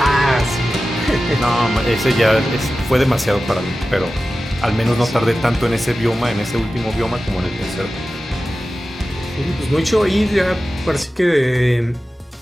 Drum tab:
CC |----------------|----------------|----------------|----x-----------|
RD |x-x-x-x-x-x-x---|----------------|----------------|----------------|
HH |----------------|o---o---o---o---|o---o---o---o---|----------------|
SD |----o-------o---|----o-------o---|----o-------o---|o---------------|
T1 |--------------o-|----------------|----------------|----------------|
FT |---------------o|----------------|----------------|----------------|
BD |o-o---o---o-----|o-----o-o-o-----|o-----o-o-o-----|o---o-----------|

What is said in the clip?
Ah, sí. no, ese ya fue demasiado para mí, pero al menos no tardé tanto en ese bioma, en ese último bioma, como en el tercero. Y pues mucho ahí ya parece que